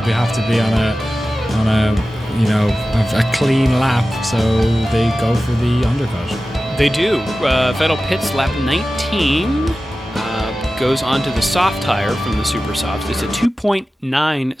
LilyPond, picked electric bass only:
\new Staff \with { instrumentName = "Picked electric bass" } { \clef bass \time 4/4 \key a \minor \tempo 4 = 125 g,,8 g,,8 g,,8 d,8 d,8 d,8 d,8 d,8 | a,,8 a,,8 a,,8 a,,8 a,,8 a,,8 a,,8 g,,8 | g,,8 g,,8 e,8 d,8 d,8 d,8 d,8 d,8 | a,,8 a,,8 a,,8 a,,8 a,,8 a,,8 a,,8 g,,8 |
g,,8 g,,8 g,,8 d,8 d,8 d,8 d,8 d,8 | a,,8 a,,8 a,,8 a,,8 a,,8 a,,8 a,,8 g,,8 | g,,8 g,,8 g,,8 d,8 d,8 d,8 d,8 b,,8 | }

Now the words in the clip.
be, have to be on a, on a, you know, a, a clean lap." So they go for the undercut. They do. Uh, Vettel pits lap 19, uh, goes onto the soft tire from the super softs. It's a 2.9